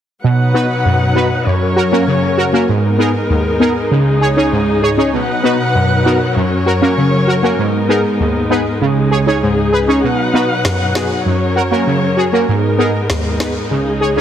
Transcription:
0.24 string section B2 F#3 D#4 B4 F#5, synth stab B2
0.54 synth stab B3 D#4 F#4 B4
0.85 synth stab F#2
1.15 synth stab B3 D#4 F#4 B4
1.46 synth stab F#2, string section F#2 F#3 C#4 A#4 C#5
1.76 synth stab F#4 A#4
1.92 synth stab A#3 C#4 F#4 A#4
2.08 synth stab C#3
2.38 synth stab F#4 A#4
2.53 synth stab A#3 C#4 F#4 A#4
2.69 synth stab G#2, string section G#2 G#3 B3 D#4 A#4
2.99 synth stab B3 D#4 G#4 A#4
3.30 synth stab D#2
3.60 synth stab B3 D#4 G#4 A#4
3.91 string section C#2 C#3 G#4, synth stab C#3
4.21 synth stab G#4 C#5
4.37 synth stab C#4 D#4 G#4 C#5
4.52 synth stab G#2
4.82 synth stab G#4 C#5
4.98 synth stab C#4 D#4 G#4 C#5
5.13 synth stab B2, string section B2 F#3 B4 F#5
5.43 synth stab B3 D#4 F#4 B4
5.75 synth stab F#2
6.05 synth stab B3 D#4 F#4 A#4
6.36 string section F#2 C#4 A#4 C#5, synth stab F#2
6.66 synth stab F#4 A#4
6.81 synth stab A#3 C#4 F#4 A#4
6.98 synth stab C#3
7.28 synth stab F#4 A#4
7.43 synth stab A#3 C#4 F#4 A#4
7.59 string section G#2 G#3 B3 D#4, synth stab G#2
7.89 synth stab B3 D#4 G#4 A#4
8.20 synth stab D#2
8.50 synth stab B3 D#4 G#4 B4
8.81 string section C#2 C#3 D#4 G#4, synth stab C#3
9.11 synth stab G#4 C#5
9.27 synth stab C#4 D#4 G#4 C#5
9.43 synth stab G#2
9.72 synth stab G#4 B4
9.88 synth stab C#4 D#4 G#4 C#5
10.03 string section B2 F#3 B4 F#5, synth stab B2
10.34 synth stab B3 D#4 F#4 B4
10.65 synth stab F#2, cross-stick, snare
10.95 synth stab B3 D#4 F#4 G#4, cross-stick, snare
11.26 synth stab F#2, string section F#2 C#4 A#4 C#5
11.56 synth stab F#4 A#4
11.71 synth stab A#3 C#4 F#4 A#4
11.87 synth stab C#3
12.17 synth stab F#4 G#4
12.33 synth stab A#3 C#4 F#4 A#4
12.48 string section G#2 G#3 B3 D#4, synth stab G#2
12.78 synth stab B3 D#4 G#4 A#4
13.10 synth stab D#2, cross-stick, snare
13.40 synth stab B3 D#4 G#4 B4, cross-stick, snare
13.71 string section C#2 C#3 G#4, synth stab C#3
14.01 synth stab G#4 C#5
14.16 synth stab C#4 D#4 G#4

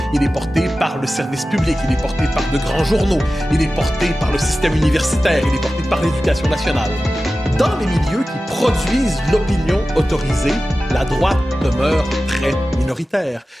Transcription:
Already playing: 808-style bass A1, grand piano A2, synth bell A5 A6
0.16 grand piano C3, synth bell F#5 F#6, closed hi-hat
0.26 808-style bass A1, kick
0.36 grand piano E3, closed hi-hat
0.47 808-style bass C2
0.56 808-style bass A1, grand piano A3, synth bell E5 E6, kick, closed hi-hat
0.67 snare
0.77 grand piano C4, synth bell F#5 F#6
0.97 grand piano A2
1.07 synth bell G5 G6
1.17 grand piano C3, synth bell F#5 F#6
1.38 grand piano E3, synth bell A5 A6
1.58 808-style bass E1, grand piano E3, string section G3 E4 B4, synth bell E5 E6, violin section E5, kick, closed hi-hat, crash
1.78 grand piano G3, synth bell G5 G6, closed hi-hat
1.88 808-style bass E1, kick
1.99 grand piano B3, closed hi-hat
2.19 808-style bass E1, grand piano E4, synth bell F#5 F#6, kick, closed hi-hat
2.26 closed hi-hat
2.32 closed hi-hat
2.38 grand piano E5, synth bell G5 G6, finger snap, snare, closed hi-hat
2.59 grand piano E3, closed hi-hat
2.70 synth bell A5 A6
2.79 808-style bass E1, grand piano G3, synth bell G5 G6, closed hi-hat
3.00 808-style bass E1, grand piano B3, kick, closed hi-hat
3.20 808-style bass D1, grand piano D3, string section F#3 D4 A4, synth bell D5 D6, violin section D5, kick, closed hi-hat
3.40 grand piano F#3, synth bell F#5 F#6, closed hi-hat
3.51 808-style bass D1, kick
3.60 grand piano A3, closed hi-hat
3.81 808-style bass D1, grand piano D4, synth bell E5 E6, kick, closed hi-hat
3.88 closed hi-hat
3.94 closed hi-hat
4.01 grand piano D5, synth bell F#5 F#6, finger snap, snare, closed hi-hat
4.21 808-style bass D1, grand piano D3, kick, closed hi-hat
4.32 synth bell G5 G6
4.41 808-style bass D1, grand piano F#3, synth bell F#5 F#6, kick, closed hi-hat
4.62 grand piano A3, synth bell A5 A6, open hi-hat
4.72 808-style bass D1, kick
4.82 808-style bass C2, grand piano C3, string section G3 E4 C5, violin section C5, synth bell C5 C6, kick, closed hi-hat
5.02 grand piano E3, synth bell D5 D6, closed hi-hat
5.13 808-style bass C2, kick
5.23 grand piano G3, closed hi-hat
5.43 808-style bass C2, grand piano C4, synth bell B5 B6, kick, closed hi-hat
5.50 closed hi-hat
5.57 closed hi-hat
5.63 grand piano C5, synth bell C5 C6, finger snap, snare, closed hi-hat
5.84 grand piano C3, closed hi-hat
5.94 synth bell D5 D6
6.03 808-style bass C2, grand piano E3, synth bell C5 C6, closed hi-hat
6.24 808-style bass C2, grand piano G3, kick, closed hi-hat
6.44 808-style bass A1, grand piano A2, string section A3, violin section E5, synth bell A5 A6, kick, closed hi-hat
6.64 grand piano C3, synth bell F#5 F#6, closed hi-hat
6.75 808-style bass A1, kick
6.85 grand piano E3, closed hi-hat
6.95 808-style bass C2
7.05 808-style bass A1, grand piano A3, synth bell E5 E6, kick, closed hi-hat
7.15 snare
7.25 808-style bass A2, grand piano C4, synth bell F#5 F#6, finger snap, snare, closed hi-hat
7.36 808-style bass A1
7.46 808-style bass A2, grand piano A2, kick, closed hi-hat
7.53 synth bell G5 G6, closed hi-hat
7.59 closed hi-hat
7.66 808-style bass A1, grand piano C3, synth bell F#5 F#6, kick, closed hi-hat
7.86 grand piano E3, violin section G5, synth bell A5 A6, open hi-hat
7.97 808-style bass E1, kick
8.07 grand piano E3, string section G3 B4, synth bell E5 E6, violin section E5, closed hi-hat
8.27 grand piano G3, synth bell G5 G6, closed hi-hat
8.47 grand piano B3, closed hi-hat
8.67 808-style bass E1, grand piano E4, synth bell F#5 F#6, kick, closed hi-hat
8.74 closed hi-hat
8.81 closed hi-hat
8.87 grand piano E5, synth bell G5 G6, finger snap, snare, closed hi-hat
9.08 grand piano E3, closed hi-hat
9.18 synth bell A5 A6
9.28 808-style bass E1, grand piano G3, synth bell G5 G6, closed hi-hat
9.49 808-style bass E1, grand piano B3, kick, closed hi-hat
9.69 808-style bass D1, grand piano D3, string section F#3 D4 A4, synth bell D5 D6, violin section D5, kick, closed hi-hat
9.89 grand piano F#3, synth bell F#5 F#6, closed hi-hat
9.99 808-style bass D1, kick
10.09 grand piano A3, closed hi-hat
10.29 808-style bass D1, grand piano D4, synth bell E5 E6, kick, closed hi-hat
10.36 closed hi-hat
10.43 closed hi-hat
10.49 grand piano D5, synth bell F#5 F#6, finger snap, snare, closed hi-hat
10.70 808-style bass D1, grand piano D3, kick, closed hi-hat
10.80 synth bell G5 G6
10.90 808-style bass D1, grand piano F#3, synth bell F#5 F#6, kick, closed hi-hat
11.11 grand piano A3, synth bell A5 A6, open hi-hat
11.21 808-style bass D1, kick
11.31 808-style bass C2, grand piano C3, string section G3 E4 C5, violin section C5, synth bell C5 C6, kick, closed hi-hat
11.51 grand piano E3, synth bell D5 D6, closed hi-hat
11.61 808-style bass C2, kick
11.72 grand piano G3, closed hi-hat
11.92 808-style bass C2, grand piano C4, synth bell B5 B6, kick, closed hi-hat
11.98 closed hi-hat
12.05 closed hi-hat
12.11 grand piano C5, synth bell C5 C6, finger snap, snare, closed hi-hat
12.32 grand piano C3, closed hi-hat
12.43 synth bell D5 D6
12.52 808-style bass C2, grand piano E3, synth bell C5 C6, closed hi-hat
12.73 808-style bass C2, grand piano G3, kick, closed hi-hat

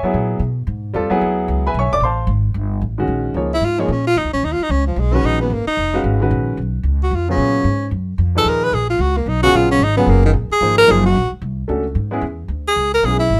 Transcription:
Already playing: grand piano C#5 E5 G#5 C#6
0.02 grand piano F#3 B3 E4 G#4, muted upright bass stroke
0.14 upright bass A#2
0.39 upright bass B2
0.67 upright bass G#2
0.94 upright bass E2, grand piano G3 C4 F4 A4
1.10 grand piano F#3 B3 E4 G#4, muted upright bass stroke
1.21 upright bass D2
1.48 upright bass C#2
1.67 grand piano B4 E5 G#5 B5
1.74 upright bass B1
1.79 upright bass G#1, grand piano C#5 E5 G#5 C#6
1.92 upright bass E1, grand piano D5 D6
2.00 upright bass A1, grand piano C5 C6
2.05 grand piano F5 A5
2.27 upright bass G#1
2.54 upright bass G1
2.81 upright bass A1
2.98 grand piano D#3 G#3 C#4 F#4
3.07 upright bass A#1
3.34 upright bass C#2, grand piano F3 A#3 D#4 G#4 C#5
3.54 tenor saxophone E4
3.61 upright bass G#2
3.65 tenor saxophone F4
3.78 grand piano F3 A#3 D#4 G#4 C#5, tenor saxophone G#3
3.88 upright bass A#2, tenor saxophone C#4
4.07 tenor saxophone F4
4.16 upright bass F2, tenor saxophone D#4
4.24 upright bass C#2
4.33 upright bass A#1, tenor saxophone C#4
4.43 upright bass D#2, tenor saxophone D#4
4.52 tenor saxophone F4
4.59 tenor saxophone D#4, muted upright bass stroke
4.69 upright bass C#2, tenor saxophone C#4
4.87 tenor saxophone F3
4.96 upright bass B1, tenor saxophone G#3
5.13 grand piano D#3 G#3 C#4 F#4 B4, tenor saxophone C#4
5.23 upright bass A#1, tenor saxophone D#4
5.41 tenor saxophone B3
5.50 upright bass G#1, tenor saxophone A#3
5.66 tenor saxophone D#4, muted upright bass stroke
5.77 upright bass F1
5.93 grand piano G#3 C#4 F#4 B4 F5
6.04 upright bass G#1
6.20 grand piano D#3 G#3 C#4 F#4 B4
6.31 upright bass A#1
6.57 upright bass B1
6.83 upright bass C#2
7.03 tenor saxophone F#4
7.11 upright bass F2
7.15 tenor saxophone F4
7.28 grand piano C#3 F#3 B3 F4 G#4, tenor saxophone C#4
7.38 upright bass A#2
7.64 upright bass G#2
7.91 upright bass F#2
8.18 upright bass F2
8.35 grand piano A#2 F3 D#4 G#4 B4, tenor saxophone A4
8.45 upright bass D#2
8.49 tenor saxophone A#4
8.64 tenor saxophone B4
8.72 upright bass A#1, tenor saxophone G#4
8.90 tenor saxophone F4
8.99 upright bass C#2, tenor saxophone F#4
9.17 tenor saxophone A#3
9.26 upright bass B1, tenor saxophone D#4
9.42 grand piano C#3 F#3 B3 F4 G#4, tenor saxophone F#4
9.53 upright bass A#1, tenor saxophone F4
9.71 tenor saxophone C#4
9.79 upright bass G#1
9.84 tenor saxophone D#4
9.96 grand piano C#3 F#3 B3 F4 G#4, tenor saxophone B3
10.07 upright bass F#1, tenor saxophone A#3
10.26 tenor saxophone D#3
10.33 upright bass A#1
10.50 tenor saxophone G#4, muted upright bass stroke
10.61 upright bass G#1, grand piano F3 A#3 D#4 G#4 C5
10.78 tenor saxophone A#4
10.88 upright bass F#1, grand piano F3 A#3 D#4 G#4 C5, tenor saxophone G#4
11.06 tenor saxophone F#4
11.16 upright bass A#1
11.32 muted upright bass stroke
11.42 upright bass C2
11.68 upright bass C#2, grand piano A3 C#4 D4 F#4 A4
11.95 upright bass G#2
12.11 grand piano G#3 B3 C#4 E4 G#4
12.21 upright bass E2
12.48 upright bass D2
12.68 tenor saxophone G#4
12.76 upright bass C#2
12.94 tenor saxophone A#4
13.03 upright bass B1, grand piano G#3 B3 C#4 E4 G#4, tenor saxophone G#4
13.19 tenor saxophone E4
13.30 upright bass G#1

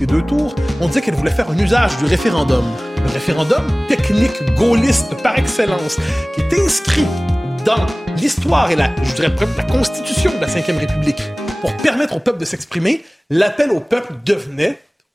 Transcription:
0.08 slap bass A#1, grand piano G#3 A#3 C4 C#4, kick, closed hi-hat
0.39 closed hi-hat
0.57 analog polysynth C#4 G#4 A#4 C5, kick, closed hi-hat
0.69 slap bass C#2, snare, clap, closed hi-hat
0.87 analog polysynth C#4 G#4 A#4 C5
0.99 grand piano G5, closed hi-hat
1.17 slap bass A#1, grand piano F5, closed hi-hat
1.29 grand piano F5, kick, closed hi-hat
1.47 snare
1.59 slap bass C#2, grand piano G5, kick, closed hi-hat
1.77 analog polysynth C#4 G#4 A#4 C5, grand piano G#5, kick, closed hi-hat
1.88 alto saxophone G4, grand piano A#5, snare, clap, closed hi-hat
2.07 slap bass A#2, kick
2.19 analog polysynth C#4 G#4 A#4 C5, alto saxophone F4, grand piano C#6, closed hi-hat
2.37 slap bass D2, closed hi-hat
2.48 slap bass C#2, grand piano F3 C#4 D#4 C5, kick, closed hi-hat, crash
2.78 alto saxophone G#4, closed hi-hat
2.97 slap bass C#2, analog polysynth C#4 D#4 F4 C5, kick, closed hi-hat
3.08 snare, clap, closed hi-hat
3.27 slap bass C#3, analog polysynth C#4 D#4 F4 C5
3.39 alto saxophone A#4, open hi-hat
3.57 slap bass C#2, closed hi-hat
3.69 slap bass D#2, alto saxophone G#4, kick, closed hi-hat
3.99 slap bass C#3, alto saxophone C5, kick, closed hi-hat
4.17 analog polysynth C#4 D#4 F4 C5, kick, closed hi-hat
4.29 snare, clap, closed hi-hat
4.47 slap bass C#2, kick
4.58 slap bass D#2, grand piano F3 G#3 C#4 D#4, alto saxophone C#5, open hi-hat
4.77 slap bass E2, closed hi-hat
4.89 slap bass D#2, kick, closed hi-hat
5.00 alto saxophone D#5
5.10 alto saxophone C#5
5.17 alto saxophone C5, closed hi-hat
5.27 alto saxophone C#5
5.37 slap bass D#2, analog polysynth C#4 D#4 F4 G#4, alto saxophone G#4, kick, closed hi-hat
5.49 muted slap bass stroke, snare, clap, closed hi-hat
5.67 slap bass D#3, analog polysynth C#4 D#4 F4 G#4
5.79 alto saxophone A#4, open hi-hat
5.97 slap bass D#2, closed hi-hat
6.09 slap bass D#2, alto saxophone C#5, kick, closed hi-hat
6.39 slap bass D#3, alto saxophone C#5, kick, closed hi-hat
6.57 analog polysynth C#4 D#4 F4 G#4, kick, closed hi-hat
6.69 alto saxophone G4, muted slap bass stroke, snare, clap, closed hi-hat
6.87 slap bass D#2, kick
6.98 slap bass F2, grand piano F3 G#3 D#4 G5, analog polysynth G#3 D#4 F4 G4, alto saxophone F4, open hi-hat
7.17 closed hi-hat
7.29 kick, closed hi-hat
7.59 alto saxophone G#4, closed hi-hat
7.77 slap bass F2, analog polysynth G#3 D#4 F4 G4, kick, closed hi-hat
7.89 muted slap bass stroke, snare, clap, closed hi-hat
8.07 slap bass F3, analog polysynth G#3 D#4 F4 G4
8.19 open hi-hat
8.37 slap bass F2, closed hi-hat
8.48 slap bass F2, kick, closed hi-hat
8.79 slap bass F3, alto saxophone G#4, kick, closed hi-hat
8.97 analog polysynth G#3 D#4 F4 G4, kick, closed hi-hat
9.08 alto saxophone C5, snare, clap, closed hi-hat
9.27 slap bass F2, kick
9.39 slap bass A#1, alto saxophone C#5, open hi-hat
9.57 slap bass A1, alto saxophone D#5, closed hi-hat
9.67 slap bass G#1, grand piano D#3 G#3 C4 G#4, kick, closed hi-hat
9.98 closed hi-hat
10.17 slap bass A#1, analog polysynth G#3 C4 D#4 G4, kick, closed hi-hat
10.28 snare, clap, closed hi-hat
10.47 slap bass G#2, analog polysynth G#3 C4 D#4 G4
10.59 open hi-hat
10.77 slap bass G#2, closed hi-hat
10.89 slap bass G#1, closed hi-hat
11.07 snare
11.19 slap bass G#2, closed hi-hat
11.37 analog polysynth G#3 C4 D#4 G4, closed hi-hat
11.48 alto saxophone G#4, grand piano G#5, muted slap bass stroke, snare, clap, closed hi-hat
11.67 slap bass G#2, grand piano G5
11.79 analog polysynth G#3 C4 D#4 G4, open hi-hat

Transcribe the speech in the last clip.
les deux tours? On disait qu'elle voulait faire un usage du référendum. Le référendum, technique gaulliste par excellence, qui est inscrit dans l'histoire et la, je dirais, la constitution de la Ve République pour permettre au peuple de s'exprimer, l'appel au peuple devenait,